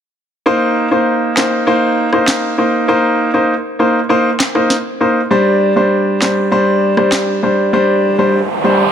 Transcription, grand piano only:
0.46 A#3 D#4 C5
0.91 A#3 D#4 C5
1.37 A#3 D#4 C5
1.67 A#3 D#4 C5
2.13 A#3 D#4 C5
2.58 A#3 D#4 C5
2.88 A#3 D#4 C5
3.34 A#3 D#4 C5
3.79 A#3 D#4 C5
4.09 A#3 D#4 C5
4.55 A#3 D#4 C5
5.00 A#3 D#4 C5
5.31 G3 D4 C5
5.76 G3 D4 C5
6.21 G3 D4 C5
6.52 G3 D4 C5
6.97 G3 D4 C5
7.43 G3 D4 C5
7.73 G3 D4 C5
8.18 G3 D4 C5
8.64 G3 D4 C5

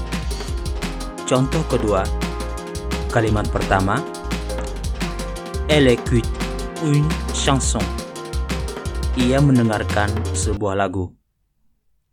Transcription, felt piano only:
Already playing: C4 F4 G4 C5
0.31 G4
0.48 F4
0.83 C4
1.18 F4
1.70 C5
1.88 G#4
2.23 F4
2.40 C5
2.57 F4
2.92 G#4
3.10 G4
3.28 F4
3.62 C4
3.97 F4
4.49 C5
4.67 G4
5.01 F4
5.19 C5
5.37 F4
5.54 G4
5.71 F4
5.89 G4
6.06 F4
6.41 C4
6.76 F4
7.28 F4
7.46 G4
7.81 F4
7.98 C5
8.16 F4
8.51 G4
8.68 G4
8.85 F4
9.20 C4
9.55 F4
10.07 F4
10.25 G4

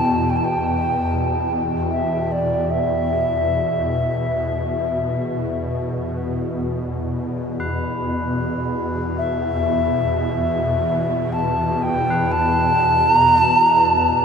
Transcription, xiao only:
Already playing: A5
0.30 G5
0.36 A5
0.44 G5
1.90 E5
2.32 D5
2.70 E5
9.18 E5
11.32 A5
11.82 G5
12.32 A5
13.14 A#5
13.37 A5
13.61 A#5
13.83 A5

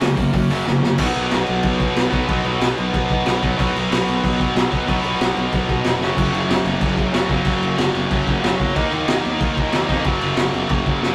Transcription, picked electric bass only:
0.00 C#2
0.18 F#2
0.33 F#2
0.50 F#1
0.68 F#1
0.83 F#1
0.99 B1
1.16 B1
1.33 B1
1.49 B1
1.64 B1
1.96 B1
2.12 B1
2.29 B1
2.45 B1
2.61 B1
2.79 B1
2.94 B1
3.10 B1
3.27 B1
3.43 B1
3.59 B1
3.76 B1
3.91 B1
4.08 B1
4.24 B1
4.55 B1
4.72 B1
4.88 B1
5.04 B1
5.21 B1
5.37 B1
5.53 B1
5.69 B1
5.85 F1
6.02 F#1
6.17 F#1
6.33 F#1
6.49 F#1
6.65 F#1
6.82 F#1
7.14 F#1
7.29 F#1
7.46 F#1
7.60 F#1
7.78 F#1
7.95 F#1
8.11 F#1
8.28 F#1
8.44 F#1
8.60 F#1
8.76 D#2
8.92 D#2
9.08 D#2
9.26 D#2
9.40 D#2
9.74 D#2
9.89 F2
10.05 F#1
10.22 F#1
10.37 F#1
10.53 F#1
10.70 F#1
10.87 F#1
11.01 F#1

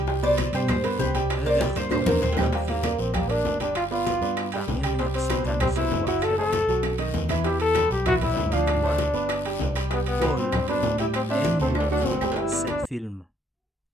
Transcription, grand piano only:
0.07 G3 G4 G5
0.23 B2 B4 C5
0.54 G3 G4 G5
0.84 B3 B4 C5
0.99 B3 B4 C5
1.15 G3 G4 G5
1.46 A#3 A#4 C5
1.61 G3 G4 G5
1.77 A#3 A#4 C5
2.08 A#3 A#4 C5
2.38 G3 G4 G5
2.54 G3 G4 G5
2.84 A#3 A#4 D5
3.14 G3 G4 G5
3.30 A#3 A#4 D5
3.61 G3 G4 G5
3.91 B3 B4 D5
4.22 B3 B4 D5
4.53 G3 G4 G5
4.84 G3 G4 G5
5.00 G3 G4 G5
5.30 B2 B4 C5
5.61 G3 G4 G5
5.76 B2 B4 C5
6.07 F#3 F#4 F#5
6.38 A3 A4 C5
6.69 F#3 F#4 A4
6.99 D#3 D#4 D#5
7.30 E3 E4 E5
7.45 E3 E4 E5
7.76 G3 G4 B4
8.06 E3 E4 E5
8.22 G3 G4 B4
8.53 F3 F4 F5
8.83 A3 A4 C5
9.14 B3 B4 D5
9.45 G3 G4 G5
9.76 G3 G4 G5
9.91 G3 G4 G5
10.22 B2 B4 C5
10.53 G3 G4 G5
10.68 B2 B4 C5
10.99 G3 G4 G5
11.30 C4 C5 E5
11.61 A3 A4 C5
11.91 F#3 F#4 F#5
12.22 G3 G4 G5
12.37 G3 G4 G5
12.52 B3 B4 D5

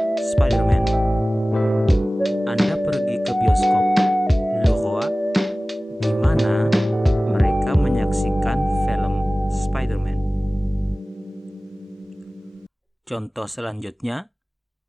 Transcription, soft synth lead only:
Already playing: E5
0.18 D5
0.53 G5
2.19 C#5
2.26 D5
3.28 F#5
3.63 F#5
4.27 D#5
4.32 E5
4.67 D5
7.42 G5
7.77 G5

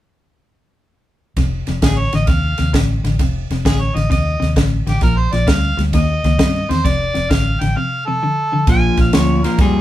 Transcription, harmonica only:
1.84 G#4
1.99 C#5
2.15 D#5
2.28 F5
3.66 G#4
3.82 C#5
3.95 D#5
4.12 D#5
4.89 G4
5.03 A#4
5.18 C5
5.33 D5
5.49 F5
5.95 D#5
6.71 C5
6.86 D5
7.31 F5
7.61 G5
7.77 F5
8.06 A4
8.70 G#5
9.01 F5
9.13 C#5
9.45 A#4
9.61 G#4

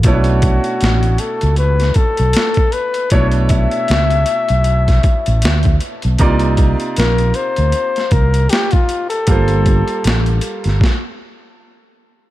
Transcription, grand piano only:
0.05 B2 A3 C#4 E4 C#5
0.13 D4
3.12 B2 A3 D4 E4 C#5
6.19 C3 A#3 D#4 F4 D5
9.27 G3 A#3 F4 A4 C5

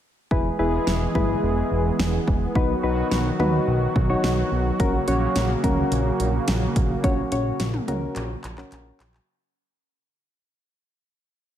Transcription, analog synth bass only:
0.31 E1
0.59 E1
0.87 E1
1.15 G#1
1.43 E1
1.71 E1
1.99 E1
2.28 E1
2.56 B1
2.83 B1
3.11 B1
3.39 D#2
3.67 B1
3.96 B1
4.24 B1
4.52 B1
4.80 A#1
5.08 A#1
5.36 A#1
5.64 C#2
5.92 A#1
6.20 A#1
6.48 A#1
6.76 A#1
7.04 A#1
7.32 A#1
7.60 A#1
7.88 C#2
8.16 A#1
8.44 A#1
8.72 A#1
9.00 A#1

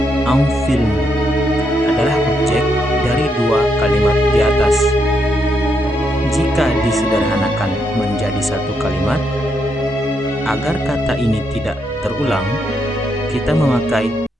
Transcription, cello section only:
Already playing: C#4
0.78 D#4
1.63 E4
2.46 F#4
3.31 G#4
5.04 D#4
5.90 E4
7.24 B3
7.71 C4
8.73 C4
9.78 C#4
12.24 C#4
12.67 B3
13.48 A#3

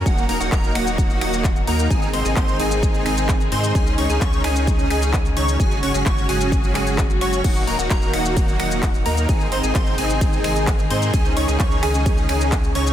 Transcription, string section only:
0.06 A#2 D#3 F#3 D#4 F#4
1.91 C3 G#3 G#4
3.75 C#3
5.60 G#2 F#3 C#4 F#4
7.44 A#2 D#3 D#4
9.29 C3 D#3 G#3 G#4
11.14 C#3 G#3

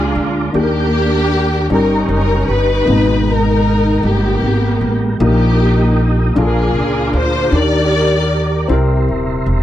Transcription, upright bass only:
Already playing: C#2
0.15 D2
0.54 D#2
1.70 G1
2.09 F#1
2.48 G1
2.87 G#1
4.03 G1
4.42 G#1
4.81 A1
5.20 A#1
6.36 A#1
6.75 C#2
7.13 D2
7.52 D#2
8.69 C2
9.08 D#1
9.46 E1

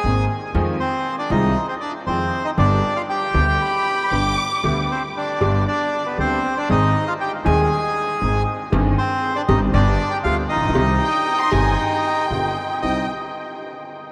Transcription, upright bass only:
0.04 G#1
0.54 F2
1.30 C2
2.07 F2
2.58 G1
3.34 D2
4.11 G1
4.64 D2
5.41 G1
6.18 D2
6.70 G#1
7.46 D#2
8.22 G#1
8.73 G1
9.49 G1
9.74 G1
10.24 D2
10.56 A1
10.63 A#1
10.69 B1
10.75 C2
11.52 G1
12.30 G1
12.83 C2

